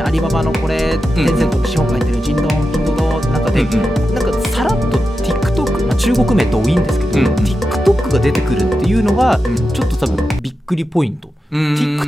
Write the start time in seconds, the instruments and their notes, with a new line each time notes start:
Already playing: analog polysynth A#3 G4 D5, analog synth pad A#3 D5 D6, soft synth lead G4
0.06 kick, closed hi-hat, ride
0.18 synth arpeggio sound G3 G4, cross-stick, closed hi-hat
0.30 detuned saw bass G1, closed hi-hat, mid tom
0.43 detuned saw bass G1, synth arpeggio sound A#3 A#4, closed hi-hat
0.55 synth arpeggio sound G3 G4, finger snap, kick, cross-stick, closed hi-hat, ride
0.67 closed hi-hat
0.79 detuned saw bass D1, closed hi-hat
0.91 detuned saw bass G1, cross-stick, closed hi-hat
1.03 analog polysynth G3 A#3 D5, synth arpeggio sound D4 D5, kick, closed hi-hat, mid tom, ride
1.16 synth arpeggio sound F#3 F#4, closed hi-hat
1.28 detuned saw bass G1, synth arpeggio sound G3 G4, soft synth lead F#4, cross-stick, closed hi-hat
1.40 detuned saw bass G1, synth arpeggio sound A#4 A#5, closed hi-hat
1.52 kick, closed hi-hat, ride
1.65 synth arpeggio sound G3 G4, cross-stick, closed hi-hat
1.77 detuned saw bass G1, analog polysynth G3 A#3 D5, closed hi-hat, mid tom
1.89 detuned saw bass G1, synth arpeggio sound A#3 A#4, closed hi-hat
2.01 synth arpeggio sound G3 G4, kick, cross-stick, closed hi-hat, ride
2.13 closed hi-hat
2.25 detuned saw bass G1, soft synth lead D4, closed hi-hat
2.38 detuned saw bass G1, cross-stick, closed hi-hat
2.50 synth arpeggio sound D4 D5, finger snap, kick, closed hi-hat, mid tom, ride
2.62 synth arpeggio sound F#3 F#4, closed hi-hat
2.74 detuned saw bass D1, synth arpeggio sound G3 G4, cross-stick, closed hi-hat
2.86 detuned saw bass G1, synth arpeggio sound A#4 A#5, closed hi-hat
2.98 analog polysynth A#3 G4 D5, soft synth lead G4, kick, closed hi-hat, ride
3.11 synth arpeggio sound G3 G4, cross-stick, closed hi-hat
3.23 detuned saw bass G1, closed hi-hat, mid tom
3.35 detuned saw bass G1, synth arpeggio sound A#3 A#4, closed hi-hat
3.47 synth arpeggio sound G3 G4, kick, cross-stick, closed hi-hat, ride
3.60 closed hi-hat
3.72 detuned saw bass G1, analog polysynth A#3 G4 D5, soft synth lead A4, closed hi-hat
3.84 detuned saw bass G1, cross-stick, closed hi-hat
3.96 synth arpeggio sound D4 D5, kick, closed hi-hat, mid tom, ride
4.08 synth arpeggio sound F#3 F#4, closed hi-hat
4.20 detuned saw bass G1, synth arpeggio sound G3 G4, cross-stick, closed hi-hat
4.33 detuned saw bass G1, synth arpeggio sound A#4 A#5, closed hi-hat
4.45 finger snap, kick, closed hi-hat, ride
4.57 synth arpeggio sound G3 G4, cross-stick, closed hi-hat
4.69 detuned saw bass D1, closed hi-hat, mid tom
4.82 detuned saw bass G1, synth arpeggio sound A#3 A#4, closed hi-hat
4.94 synth arpeggio sound G3 G4, analog polysynth A#3 G4 D5, kick, cross-stick, closed hi-hat, ride
5.06 closed hi-hat
5.18 detuned saw bass G1, soft synth lead G4, closed hi-hat
5.30 detuned saw bass G1, cross-stick, closed hi-hat
5.42 synth arpeggio sound D4 D5, kick, closed hi-hat, mid tom, ride
5.55 synth arpeggio sound F#3 F#4, closed hi-hat
5.67 detuned saw bass G1, analog polysynth G3 A#3 D5, synth arpeggio sound G3 G4, cross-stick, closed hi-hat
5.79 detuned saw bass G1, synth arpeggio sound A#4 A#5, closed hi-hat
5.91 kick, closed hi-hat, ride
6.04 synth arpeggio sound G3 G4, cross-stick, closed hi-hat
6.16 detuned saw bass D1, soft synth lead F#4, closed hi-hat, mid tom
6.28 detuned saw bass G1, synth arpeggio sound F#3 F#4, closed hi-hat
6.40 synth arpeggio sound D4 D5, finger snap, kick, cross-stick, closed hi-hat, ride
6.52 closed hi-hat
6.64 detuned saw bass D2, closed hi-hat
6.77 detuned saw bass G1, synth arpeggio sound G4 G5, cross-stick, closed hi-hat
6.89 analog polysynth A3 F#4 D5, synth arpeggio sound D4 D5, soft synth lead F#4, analog synth pad A4 F#5, kick, cross-stick, closed hi-hat, ride
7.01 synth arpeggio sound F#3 F#4, closed hi-hat
7.13 detuned saw bass D2, synth arpeggio sound F#3 F#4, closed hi-hat
7.26 detuned saw bass D2, synth arpeggio sound A4 A5, cross-stick, closed hi-hat
7.38 kick, closed hi-hat, mid tom, ride
7.50 synth arpeggio sound F#3 F#4, closed hi-hat
7.62 detuned saw bass D2, analog polysynth A3 F#4 D5, soft synth lead F#4, cross-stick, closed hi-hat
7.74 detuned saw bass D2, synth arpeggio sound A3 A4, closed hi-hat
7.86 synth arpeggio sound F#3 F#4, kick, closed hi-hat, ride
7.99 cross-stick, closed hi-hat
8.11 detuned saw bass D2, closed hi-hat, mid tom
8.23 detuned saw bass D2, closed hi-hat
8.35 synth arpeggio sound D4 D5, finger snap, kick, cross-stick, closed hi-hat, ride
8.48 synth arpeggio sound F#3 F#4, closed hi-hat
8.60 detuned saw bass C2, synth arpeggio sound F#3 F#4, closed hi-hat
8.72 detuned saw bass D2, synth arpeggio sound A4 A5, cross-stick, closed hi-hat
8.84 kick, closed hi-hat, mid tom, ride
8.96 closed hi-hat
9.08 detuned saw bass D2, soft synth lead F#4, cross-stick, closed hi-hat
9.21 detuned saw bass D2, closed hi-hat
9.33 kick, closed hi-hat, ride
9.45 cross-stick, closed hi-hat
9.57 detuned saw bass D2, closed hi-hat, mid tom
9.70 detuned saw bass D2, closed hi-hat
9.81 kick, cross-stick, closed hi-hat, ride
9.94 closed hi-hat
10.06 detuned saw bass D2, soft synth lead D4, closed hi-hat
10.18 detuned saw bass D2, cross-stick, closed hi-hat
10.30 finger snap, kick, closed hi-hat, mid tom, ride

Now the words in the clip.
アリババのこれうんうん。テンセントの資本書いてるジンドンピンドドの中で、うんうん。なんかさらっと TikTok、まあ、中国名ドインですけど、うんうん。TikTok が出てくるっていうのがうん。ちょっと多分びっくりポイント、うーん。